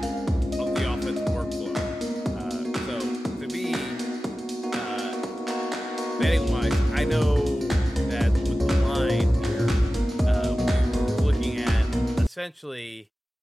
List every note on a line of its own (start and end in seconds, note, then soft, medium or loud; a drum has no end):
0.02 0.25 G#3 medium
0.02 0.25 C4 medium
0.02 0.25 C#4 medium
0.02 0.25 A#4 medium
0.02 0.21 F5 medium
0.02 open hi-hat loud
0.02 tambourine medium
0.17 tambourine soft
0.27 0.63 G#3 medium
0.27 0.63 C4 medium
0.27 0.63 C#4 medium
0.27 0.63 F4 medium
0.27 kick loud
0.27 closed hi-hat medium
0.27 tambourine soft
0.42 closed hi-hat medium
0.52 0.71 D#5 medium
0.52 open hi-hat loud
0.52 tambourine medium
0.67 0.99 G#3 medium
0.67 0.99 C4 medium
0.67 0.99 C#4 medium
0.67 0.99 F4 medium
0.67 closed hi-hat soft
0.67 tambourine soft
0.77 kick loud
0.77 clap loud
0.77 closed hi-hat medium
0.77 tambourine soft
1.02 1.16 G#3 medium
1.02 1.16 C4 medium
1.02 1.16 C#4 medium
1.02 1.16 F4 medium
1.02 open hi-hat loud
1.02 tambourine medium
1.16 1.32 D#5 medium
1.16 closed hi-hat medium
1.16 tambourine soft
1.27 kick loud
1.27 closed hi-hat medium
1.27 tambourine soft
1.41 1.59 G#3 medium
1.41 1.59 C4 medium
1.41 1.59 C#4 medium
1.41 1.59 F4 medium
1.41 closed hi-hat soft
1.52 open hi-hat loud
1.52 tambourine medium
1.66 1.98 G#3 medium
1.66 1.99 C4 medium
1.66 1.99 C#4 medium
1.66 1.99 F4 medium
1.66 tambourine soft
1.76 2.07 D#5 medium
1.76 kick loud
1.76 clap loud
1.76 closed hi-hat medium
1.76 tambourine soft
2.01 2.23 A#3 medium
2.01 2.23 B3 medium
2.01 2.23 D#4 medium
2.01 2.23 A#4 medium
2.01 open hi-hat loud
2.01 tambourine medium
2.16 tambourine soft
2.26 2.62 A#3 medium
2.26 2.62 B3 medium
2.26 2.62 D#4 medium
2.26 2.62 F#4 medium
2.26 kick loud
2.26 closed hi-hat medium
2.26 tambourine soft
2.40 closed hi-hat soft
2.51 open hi-hat loud
2.51 tambourine medium
2.65 2.98 A#3 medium
2.65 2.98 B3 medium
2.65 2.98 D#4 medium
2.65 2.98 F#4 medium
2.65 closed hi-hat soft
2.65 tambourine soft
2.75 kick loud
2.75 clap loud
2.75 closed hi-hat medium
2.75 tambourine soft
3.00 3.14 A#3 medium
3.00 3.14 B3 medium
3.00 3.14 D#4 medium
3.00 3.14 F#4 medium
3.00 open hi-hat loud
3.00 tambourine medium
3.15 closed hi-hat medium
3.15 tambourine soft
3.25 3.61 A#3 medium
3.25 3.61 B3 medium
3.25 3.61 D#4 medium
3.25 3.61 F#4 medium
3.25 kick loud
3.25 closed hi-hat medium
3.25 tambourine soft
3.39 closed hi-hat soft
3.50 open hi-hat loud
3.50 tambourine medium
3.64 3.97 A#3 medium
3.64 3.97 B3 medium
3.64 3.97 D#4 medium
3.64 3.97 F#4 medium
3.64 tambourine soft
3.74 kick loud
3.74 clap loud
3.74 closed hi-hat medium
3.74 tambourine soft
3.99 4.13 A#3 medium
3.99 4.13 B3 medium
3.99 4.13 D#4 medium
3.99 4.13 F#4 medium
3.99 open hi-hat loud
3.99 tambourine medium
4.14 tambourine soft
4.24 4.60 A#3 medium
4.24 4.60 B3 medium
4.24 4.60 D#4 medium
4.24 4.60 F#4 medium
4.24 kick loud
4.24 closed hi-hat medium
4.24 tambourine soft
4.39 closed hi-hat medium
4.39 tambourine soft
4.49 open hi-hat loud
4.49 tambourine medium
4.63 4.72 A#3 medium
4.63 4.72 B3 medium
4.63 4.72 D#4 medium
4.63 4.72 F#4 medium
4.63 closed hi-hat soft
4.63 tambourine soft
4.73 5.09 A#3 medium
4.73 5.10 B3 medium
4.73 5.10 D#4 medium
4.73 5.10 F#4 medium
4.73 kick loud
4.73 clap loud
4.73 closed hi-hat medium
4.73 tambourine soft
4.98 open hi-hat loud
4.98 tambourine medium
5.13 5.22 A#3 medium
5.13 5.22 B3 medium
5.13 5.22 D#4 medium
5.13 5.22 F#4 loud
5.13 closed hi-hat medium
5.13 tambourine soft
5.23 5.46 A#3 medium
5.23 5.46 B3 medium
5.23 5.47 D#4 medium
5.23 5.47 F#4 medium
5.23 kick loud
5.23 closed hi-hat medium
5.23 tambourine soft
5.38 closed hi-hat soft
5.48 5.71 A#3 medium
5.48 5.71 B3 medium
5.48 5.71 D#4 medium
5.48 5.71 F#4 loud
5.48 clap medium
5.48 open hi-hat loud
5.48 tambourine medium
5.63 tambourine soft
5.72 5.96 A#3 medium
5.72 5.96 B3 medium
5.72 5.96 D#4 medium
5.72 5.96 F#4 loud
5.72 kick loud
5.72 clap loud
5.72 closed hi-hat medium
5.72 tambourine soft
5.98 6.21 A#3 medium
5.98 6.21 B3 medium
5.98 6.21 D#4 medium
5.98 6.21 F#4 loud
5.98 open hi-hat loud
5.98 tambourine medium
6.12 tambourine soft
6.22 6.58 G#3 medium
6.22 6.58 A#3 medium
6.22 6.58 C#4 medium
6.22 6.58 F4 medium
6.22 6.57 C#5 loud
6.22 kick loud
6.22 closed hi-hat medium
6.22 tambourine medium
6.22 crash loud
6.22 shaker medium
6.37 snare soft
6.37 closed hi-hat medium
6.37 tambourine soft
6.47 6.56 A#1 loud
6.47 snare medium
6.47 open hi-hat loud
6.47 shaker medium
6.62 6.68 C#2 medium
6.62 6.94 G#3 medium
6.62 6.94 A#3 medium
6.62 6.94 C#4 medium
6.62 6.94 F4 medium
6.62 6.93 C#5 medium
6.62 snare medium
6.62 closed hi-hat soft
6.62 tambourine medium
6.71 kick loud
6.71 snare loud
6.71 clap loud
6.71 closed hi-hat medium
6.71 tambourine medium
6.71 shaker medium
6.87 tambourine soft
6.97 7.06 A#1 loud
6.97 7.11 G#3 medium
6.97 7.11 C4 medium
6.97 7.11 C#4 medium
6.97 7.11 F4 medium
6.97 7.31 A#4 loud
6.97 open hi-hat loud
6.97 shaker medium
7.11 7.40 A#2 medium
7.11 closed hi-hat medium
7.11 tambourine medium
7.22 kick loud
7.22 closed hi-hat medium
7.22 tambourine medium
7.22 shaker medium
7.36 7.54 G#3 medium
7.36 7.54 C4 medium
7.36 7.54 C#4 medium
7.36 7.54 F4 loud
7.36 cross-stick medium
7.36 snare medium
7.36 closed hi-hat soft
7.36 tambourine soft
7.46 open hi-hat loud
7.46 shaker medium
7.61 7.94 G#3 medium
7.61 7.94 C4 medium
7.61 7.94 C#4 medium
7.61 7.94 F4 medium
7.61 tambourine medium
7.71 7.88 A#1 loud
7.71 kick loud
7.71 snare loud
7.71 clap loud
7.71 closed hi-hat medium
7.71 tambourine medium
7.71 shaker medium
7.86 closed hi-hat soft
7.86 tambourine soft
7.96 8.05 C#2 loud
7.96 8.18 G#3 medium
7.96 8.18 C4 medium
7.96 8.18 C#4 medium
7.96 8.18 A#4 medium
7.96 cross-stick medium
7.96 open hi-hat loud
7.96 shaker medium
8.10 snare soft
8.10 tambourine medium
8.21 8.57 G#3 medium
8.21 8.57 C4 medium
8.21 8.57 C#4 medium
8.21 8.57 F4 medium
8.21 kick loud
8.21 closed hi-hat medium
8.21 tambourine medium
8.21 shaker medium
8.35 cross-stick medium
8.35 snare medium
8.35 closed hi-hat medium
8.35 tambourine soft
8.46 8.55 A#1 loud
8.46 open hi-hat loud
8.46 shaker medium
8.60 8.67 C#2 medium
8.60 8.93 G#3 medium
8.60 8.93 A#3 medium
8.60 8.93 C#4 medium
8.60 8.93 F4 medium
8.60 8.92 C#5 medium
8.60 closed hi-hat soft
8.60 tambourine medium
8.70 kick loud
8.70 snare loud
8.70 clap loud
8.70 closed hi-hat medium
8.70 tambourine medium
8.70 shaker medium
8.85 tambourine soft
8.95 9.04 A#1 loud
8.95 9.09 G#3 medium
8.95 9.09 C4 medium
8.95 9.09 C#4 medium
8.95 9.09 F4 medium
8.95 9.30 C5 loud
8.95 open hi-hat loud
8.95 shaker medium
9.10 9.39 A#2 medium
9.10 cross-stick medium
9.10 closed hi-hat medium
9.10 tambourine medium
9.20 kick loud
9.20 closed hi-hat medium
9.20 tambourine medium
9.20 shaker medium
9.34 9.53 G#3 medium
9.34 9.53 C4 medium
9.34 9.53 C#4 medium
9.34 9.53 F4 loud
9.34 9.66 C#5 loud
9.34 closed hi-hat soft
9.34 tambourine soft
9.44 9.54 G#2 medium
9.44 snare medium
9.44 clap medium
9.44 open hi-hat loud
9.44 open hi-hat medium
9.59 9.71 A#2 medium
9.59 9.92 G#3 medium
9.59 9.92 C4 medium
9.59 9.92 C#4 medium
9.59 9.92 F4 medium
9.59 tambourine medium
9.69 9.87 G#1 loud
9.69 kick loud
9.69 snare loud
9.69 clap loud
9.69 closed hi-hat medium
9.69 tambourine medium
9.69 shaker medium
9.84 tambourine soft
9.94 10.03 G#1 medium
9.94 10.17 A#3 medium
9.94 10.17 B3 medium
9.94 10.17 D#4 medium
9.94 10.17 A#4 medium
9.94 snare soft
9.94 open hi-hat loud
9.94 shaker medium
10.09 snare soft
10.09 tambourine medium
10.19 10.55 A#3 medium
10.19 10.55 B3 medium
10.19 10.55 D#4 medium
10.19 10.55 F#4 medium
10.19 10.53 D#5 loud
10.19 kick loud
10.19 closed hi-hat medium
10.19 tambourine medium
10.19 shaker medium
10.34 snare soft
10.34 closed hi-hat soft
10.34 tambourine soft
10.43 10.53 G#1 loud
10.43 snare medium
10.43 open hi-hat loud
10.43 shaker medium
10.58 10.65 B1 medium
10.58 10.91 A#3 medium
10.58 10.91 B3 medium
10.58 10.91 D#4 medium
10.58 10.91 F#4 loud
10.58 10.90 D#5 loud
10.58 snare medium
10.58 closed hi-hat soft
10.58 tambourine medium
10.68 kick loud
10.68 snare loud
10.68 clap loud
10.68 closed hi-hat medium
10.68 tambourine medium
10.68 shaker medium
10.83 tambourine soft
10.93 11.03 G#1 loud
10.93 11.07 A#3 medium
10.93 11.08 B3 medium
10.93 11.08 D#4 medium
10.93 11.08 F#4 medium
10.93 11.28 B4 loud
10.93 open hi-hat loud
10.93 shaker medium
11.08 11.37 G#2 medium
11.08 closed hi-hat medium
11.08 tambourine medium
11.17 kick loud
11.17 closed hi-hat medium
11.17 tambourine medium
11.17 shaker medium
11.33 11.51 A#3 medium
11.33 11.51 B3 medium
11.33 11.51 D#4 medium
11.33 11.51 F#4 loud
11.33 cross-stick medium
11.33 snare medium
11.33 closed hi-hat soft
11.33 tambourine soft
11.43 open hi-hat loud
11.43 shaker medium
11.57 11.90 A#3 medium
11.57 11.90 B3 medium
11.57 11.90 D#4 medium
11.57 11.90 F#4 medium
11.57 tambourine medium
11.67 11.85 G#1 loud
11.67 kick loud
11.67 snare loud
11.67 clap loud
11.67 closed hi-hat medium
11.67 tambourine medium
11.67 shaker medium
11.82 closed hi-hat soft
11.82 tambourine soft
11.93 12.02 B1 loud
11.93 12.15 A#3 medium
11.93 12.15 B3 medium
11.93 12.15 D#4 medium
11.93 12.15 A#4 medium
11.93 cross-stick medium
11.93 open hi-hat loud
11.93 shaker medium
12.07 snare soft
12.07 tambourine medium
12.17 12.27 A#3 medium
12.17 12.27 B3 medium
12.17 12.27 D#4 medium
12.17 12.27 F#4 medium
12.17 kick loud
12.17 closed hi-hat medium
12.17 tambourine medium
12.17 shaker medium